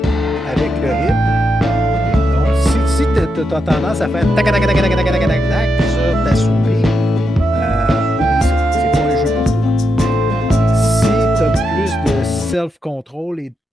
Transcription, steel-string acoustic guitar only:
X:1
M:4/4
L:1/16
Q:"Swing" 1/4=115
K:Dm
V:1 name="Steel-string acoustic guitar"
[D,F,A,DE]2 [F,A,DE]2 [D,F,A,DE]2 [F,A,DE] [A,DE]2 [A,DE]3 [D,F,A,DE]2 [F,A,DE] [A,DE] | [^C,E,A,^CE]2 [E,A,CE]2 [C,E,A,CE]2 [E,A,CE] [A,CE]2 [A,CE]3 [C,E,A,CE]2 [E,A,CE] [A,CE] | [=B,,E,^G,DE]2 [E,G,DE]2 [B,,E,G,DE]2 [E,G,DE] [G,DE]2 [G,DE]3 [B,,E,G,DE]2 [E,G,DE] [G,DE] | [A,,E,A,^CE]2 [E,A,CE]2 [A,,E,A,CE]2 [E,A,CE] [A,CE]2 [A,CE]3 [A,,E,A,CE]2 [E,A,CE] [A,CE] |
[D,A,CF]2 [D,A,CF]2 [D,A,CF]2 [D,A,CF] [A,CF]2 [A,CF]3 [D,A,CF]2 [D,A,CF] [A,CF] | [A,,E,A,^CE]2 [E,A,CE]2 [A,,E,A,CE]2 [E,A,CE] [A,CE]2 [A,CE]3 [A,,E,A,CE]2 [E,A,CE] [A,CE] |]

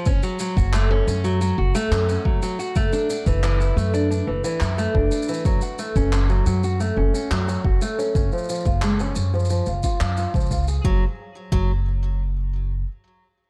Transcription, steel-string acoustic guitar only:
X:1
M:4/4
L:1/16
Q:1/4=89
K:F#m
V:1 name="Steel-string acoustic guitar"
C F, F, F A, C C F, F, F A, C C F, F, F | A, D D E, E, E A, D D E, E, E A, D D E, | F, F A, C C F, F, F A, C C F, F, F A, C | C ^E, E, ^E G, C C E, E, E E E E E, E G |
F, z3 F, z8 z3 |]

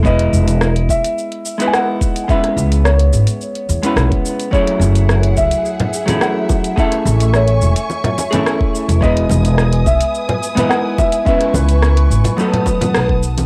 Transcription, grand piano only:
X:1
M:4/4
L:1/16
Q:1/4=107
K:E
V:1 name="Grand piano"
d6 e4- e3/2 g/2 f4 | e4 c8- c2 z2 | c6 e6 f4 | e4 c8- c2 z2 |
d6 e6 f2 e2 | e2 B12 z2 |]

